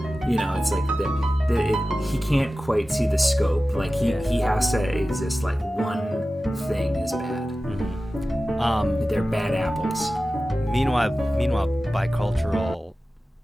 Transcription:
Already playing: upright bass D#2, upright piano F#3 C4 D#4
0.04 upright piano D#5
0.21 upright bass C#2, upright piano F#5
0.38 upright piano A5
0.51 upright piano E3 B3 G5
0.55 upright piano D#4 G#5
0.72 upright piano B5
0.89 upright piano D#6
1.05 upright bass C#2, upright piano E3 B3 D#4 C#6
1.23 upright piano B5
1.40 upright piano D#5
1.55 upright bass G#1, upright piano G#5
1.74 upright piano B5
1.90 upright piano F#3 C4 D#4 C6
2.39 upright bass D#2
2.90 upright bass C#2, vibraphone D#5
3.22 vibraphone C#5
3.41 upright piano E3 E4 G#4, vibraphone B4
3.74 upright bass G#1, upright piano C#3 C#4 C#5
3.90 vibraphone C#5
4.07 upright piano E3 E4 G#4, vibraphone B4
4.24 upright bass G#1, vibraphone D#5
4.41 upright piano B2 B3 B4, vibraphone F#5
4.60 upright piano B2 B3 B4
4.92 upright piano D#3 D#4 F#4
5.09 upright bass C#2, upright piano B2 B3 B4
5.45 upright piano F3 F4 G#4
5.60 upright bass F#2, vibraphone F5
5.78 upright piano A2 A3 A4
5.94 vibraphone D#5
6.11 upright piano C#3 C#4 E4, vibraphone C#5
6.44 upright bass C#2, upright piano A2 A3 A4
6.60 vibraphone D#5
6.78 upright piano C#3 C#4 E4, vibraphone C#5
6.94 upright bass E2, vibraphone E5
7.11 upright piano B2 B3 B4, vibraphone G5
7.30 upright piano B2 B3 B4
7.64 upright piano D3 D4 E4
7.79 upright bass A1, upright piano A2 A3 A4
8.14 upright piano C#3 C#4 E4
8.30 upright bass D2, vibraphone E5
8.48 upright piano A2 A3 A4
8.63 vibraphone D5
8.80 upright piano D3 C#4 D4, vibraphone C#5
9.14 upright bass A1, upright piano A2 A3 A4
9.31 vibraphone D5
9.48 upright piano D3 C#4 D4, vibraphone C#5
9.65 upright bass D#2, vibraphone A5
9.83 upright piano A2 A3 A4
9.98 upright piano A2 A3 A4, vibraphone G#5
10.15 vibraphone F#5
10.34 upright piano C#3 C#4 D#4
10.50 upright bass G#1, upright piano C3 C4 C5
10.67 vibraphone G#5
10.83 upright bass C2, upright piano D#3 D#4 F#4, vibraphone F#5
11.00 upright bass C#2, vibraphone D#5
11.18 upright piano C#3 C#4 C#5
11.34 vibraphone C#5
11.51 upright piano E3 E4 G#4, vibraphone B4
11.84 upright bass A#1, upright piano D3 D4 D5
12.02 vibraphone D5
12.19 upright piano F3 F4 G#4
12.35 upright bass D#2, vibraphone E5
12.52 upright piano A2 A3 A4, vibraphone E5
12.69 upright piano A2 A3 A4

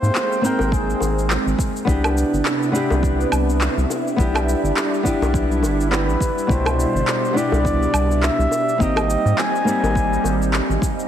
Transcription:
Already playing: analog synth pad G#3 C4 G5, nylon-string guitar A#3 C4 D#4 G4, flugelhorn C5
0.02 analog synth bass G#2, shaker
0.15 clap, shaker
0.32 shaker
0.41 nylon-string guitar A#3 C4 D#4 G5, flugelhorn A#4, shaker
0.59 analog synth bass G#1, high bongo, shaker
0.72 flugelhorn G#4, kick, shaker
0.90 shaker
1.00 analog synth bass G#1, high bongo, shaker
1.19 shaker
1.30 clap, shaker
1.46 analog synth bass G#1, shaker
1.59 kick, shaker
1.76 shaker
1.85 analog synth bass C2, analog synth pad C3 B3 D4 E4, nylon-string guitar B3 D4 E4, kick, shaker
1.89 nylon-string guitar G4
2.04 high bongo, low woodblock, shaker
2.18 shaker
2.33 analog synth bass G1, shaker
2.45 clap, shaker
2.63 shaker
2.72 nylon-string guitar B3 D4 E4, shaker
2.76 nylon-string guitar G4
2.90 analog synth bass C2, high bongo, shaker
3.03 kick, shaker
3.21 shaker
3.32 analog synth bass C2, low woodblock, shaker
3.50 shaker
3.61 clap, shaker
3.77 analog synth bass C2, shaker
3.90 high bongo, shaker
4.08 shaker
4.16 analog synth bass B1, analog synth pad G3 D4, nylon-string guitar B3 D4 E4, kick, shaker
4.21 nylon-string guitar G4
4.35 clap, high bongo, low woodblock, shaker
4.49 shaker
4.63 analog synth bass G1, shaker
4.77 clap, shaker
4.94 shaker
5.03 nylon-string guitar B3 D4 E4, kick, shaker
5.07 nylon-string guitar G4
5.21 analog synth bass B1, high bongo, shaker
5.34 kick, shaker
5.52 shaker
5.62 analog synth bass G1, high bongo, shaker
5.81 shaker
5.91 nylon-string guitar B3 D4 E4 G4, flugelhorn B4, clap, shaker
6.08 analog synth bass A1, shaker
6.20 kick, shaker
6.38 shaker
6.47 analog synth bass C2, nylon-string guitar B2 D4 E4, analog synth pad B2 G3, flugelhorn C5, kick, shaker
6.51 nylon-string guitar G4
6.66 high bongo, low woodblock, shaker
6.80 shaker
6.95 analog synth bass G1, shaker
7.08 clap, shaker
7.25 shaker
7.33 nylon-string guitar B3 D4 E4
7.37 nylon-string guitar G4, flugelhorn D5, shaker
7.52 analog synth bass C2, high bongo, shaker
7.65 kick, shaker
7.83 shaker
7.93 analog synth bass C2, low woodblock, shaker
8.11 shaker
8.23 flugelhorn E5, clap, shaker
8.39 analog synth bass C2, shaker
8.51 high bongo, shaker
8.69 shaker
8.78 analog synth bass G#1, analog synth pad G3 C4 D#4, nylon-string guitar A#3 C4 D#4, flugelhorn D#5, kick, shaker
8.82 nylon-string guitar G4
8.96 high bongo, low woodblock, shaker
9.10 shaker
9.25 analog synth bass G#2, shaker
9.38 flugelhorn G#5, clap, shaker
9.55 shaker
9.65 nylon-string guitar A#3 C4 D#4, shaker
9.69 nylon-string guitar G3
9.83 analog synth bass G#1, high bongo, shaker
9.95 kick, shaker
10.13 shaker
10.24 analog synth bass G#1, high bongo, shaker
10.42 shaker
10.53 clap, shaker
10.69 analog synth bass G#1, shaker
10.82 kick, shaker
11.00 shaker

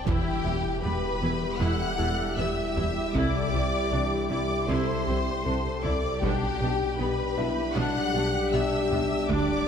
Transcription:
0.06 double bass section E1, detuned saw bass E1, analog synth bass E2, cello section E2, synth pluck E3, trombone section G3 E4, viola section E4 G4, violin section G4 G5, taiko, impact
0.45 double bass section E1, cello section E2, analog synth bass E2, synth pluck E4, viola section E4
0.83 double bass section E1, cello section E2, analog synth bass E2, synth pluck G3, viola section B3, grand piano G4, violin section B4 B5
1.22 double bass section E1, cello section E2, analog synth bass E3, synth pluck B3, viola section E4
1.60 double bass section E1, cello section E2, analog synth bass E2, synth pluck E3, viola section E4, french horn section A4, violin section F#5 F#6
1.98 double bass section E1, analog synth bass E2, cello section E2, synth pluck E4, viola section E4, grand piano A4
2.37 double bass section E1, cello section E2, analog synth bass E2, viola section B3, synth pluck E4, french horn section G4, violin section E5 E6
2.76 double bass section E1, cello section E2, analog synth bass E2, synth pluck E4, viola section E4, taiko low
3.14 detuned saw bass C2, analog synth bass C2, double bass section C2, synth pluck C3, cello section C3, viola section E4, french horn section A4, violin section D5 D6, taiko
3.51 analog synth bass C2, double bass section C2, cello section C3, synth pluck C4, viola section E4, french horn section G4
3.91 analog synth bass C2, double bass section C2, cello section C3, synth pluck E3, viola section D4, grand piano D4 D5, french horn section G4
4.30 double bass section C2, cello section C3, analog synth bass C3, synth pluck G3, viola section E4, french horn section G4, violin section D5 D6
4.68 analog synth bass C2, double bass section C2, cello section C3, synth pluck C3, viola section E4, french horn section A4, violin section C5 C6
5.05 analog synth bass C2, double bass section C2, cello section C3, synth pluck C4, viola section E4, french horn section G4
5.44 analog synth bass C2, double bass section C2, cello section C3, synth pluck C4, viola section D4, french horn section A4
5.84 double bass section C2, analog synth bass C2, cello section C3, synth pluck C4, viola section E4, violin section D5 D6, taiko low
6.21 detuned saw bass B1, double bass section B1, cello section B2, analog synth bass B2, synth pluck G3, trombone section G3 D4, viola section D4 G4, french horn section G4, violin section G4 G5, taiko
6.61 double bass section B1, analog synth bass B2, cello section B2, viola section D4, synth pluck G4
6.99 double bass section B1, cello section B2, analog synth bass B2, viola section B3, synth pluck B3, french horn section G4, violin section B4 B5
7.37 double bass section B1, cello section B2, analog synth bass B3, viola section D4, synth pluck D4, french horn section E4, grand piano E5
7.76 double bass section B1, analog synth bass B2, cello section B2, synth pluck G3, viola section D4, french horn section D4, violin section F#5 F#6
8.14 double bass section B1, analog synth bass B2, cello section B2, viola section D4, synth pluck G4, french horn section G4
8.52 double bass section B1, cello section B2, analog synth bass B2, viola section B3, synth pluck G4, violin section E5 E6
8.91 double bass section B1, cello section B2, analog synth bass B2, viola section D4, synth pluck G4, taiko low
9.29 detuned saw bass D1, double bass section D2, cello section D2, analog synth bass D2, synth pluck D3, viola section D4, french horn section G4, violin section D5 D6, taiko

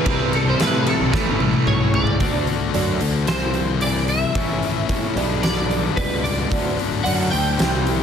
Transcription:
Already playing: string machine A4 G5, clean electric guitar B4
0.05 picked electric bass C2, distorted electric guitar C3 E3 G3 C4, string machine E5 C6, kick, crash
0.09 distorted electric guitar E4
0.33 clean electric guitar A4, crash
0.49 clean electric guitar C5
0.60 picked electric bass A2, clean electric guitar B4, snare, crash
0.86 clean electric guitar A4, crash
1.01 picked electric bass B1
1.12 picked electric bass A1, distorted electric guitar A2 E3 A3, string machine C#6, kick, snare
1.16 distorted electric guitar C#4 E4
1.27 picked electric bass G1
1.40 picked electric bass A1, high tom
1.54 high tom
1.66 picked electric bass B1, clean electric guitar C#5, mid tom
1.93 picked electric bass C#2, clean electric guitar D5, floor tom
2.07 floor tom
2.20 picked electric bass D2, steel-string acoustic guitar D3 D4 F#4, distorted electric guitar D3 A3 D4, kick, open hi-hat
2.24 distorted electric guitar F#4
2.47 steel-string acoustic guitar D3 D4, open hi-hat
2.74 picked electric bass F#2, steel-string acoustic guitar D3 D4 F#4, open hi-hat
3.01 picked electric bass D2, steel-string acoustic guitar D3 D4, open hi-hat
3.27 picked electric bass C2, distorted electric guitar C3 E3 G3 C4 E4, steel-string acoustic guitar C3 E3 G3, clean electric guitar C5, snare, open hi-hat
3.54 steel-string acoustic guitar C3 E3, open hi-hat
3.81 steel-string acoustic guitar C3 E3 G3, clean electric guitar D5, open hi-hat
4.08 steel-string acoustic guitar C3 E3, clean electric guitar E5, open hi-hat
4.34 picked electric bass A1, distorted electric guitar A2 E3 A3 C#4, steel-string acoustic guitar A2 A3 C#4, kick, open hi-hat
4.38 distorted electric guitar E4
4.63 steel-string acoustic guitar A2, open hi-hat
4.89 steel-string acoustic guitar A2 A3 C#4, kick, open hi-hat
5.16 picked electric bass B1, distorted electric guitar B2 G3 B3 D4, steel-string acoustic guitar B3 D4 G4, open hi-hat
5.43 steel-string acoustic guitar B3 D4, clean electric guitar D5, snare, open hi-hat
5.70 steel-string acoustic guitar B3 D4, open hi-hat
5.96 picked electric bass C#2, steel-string acoustic guitar B3 D4 G4, clean electric guitar B4, kick, open hi-hat
6.23 steel-string acoustic guitar B3 D4, clean electric guitar D5, open hi-hat
6.50 picked electric bass D2, distorted electric guitar D3 F#3 A3 D4, steel-string acoustic guitar D3 D4 F#4, kick, open hi-hat
6.77 steel-string acoustic guitar D3 D4, open hi-hat
7.04 picked electric bass F#2, steel-string acoustic guitar D3 D4 F#4, clean electric guitar F#5, open hi-hat
7.31 picked electric bass D2, steel-string acoustic guitar D3 D4, clean electric guitar G5, open hi-hat
7.58 picked electric bass C2, steel-string acoustic guitar C3 E3 G3, distorted electric guitar C3 G3 C4, snare, open hi-hat
7.62 distorted electric guitar E4
7.86 steel-string acoustic guitar C3 E3, open hi-hat

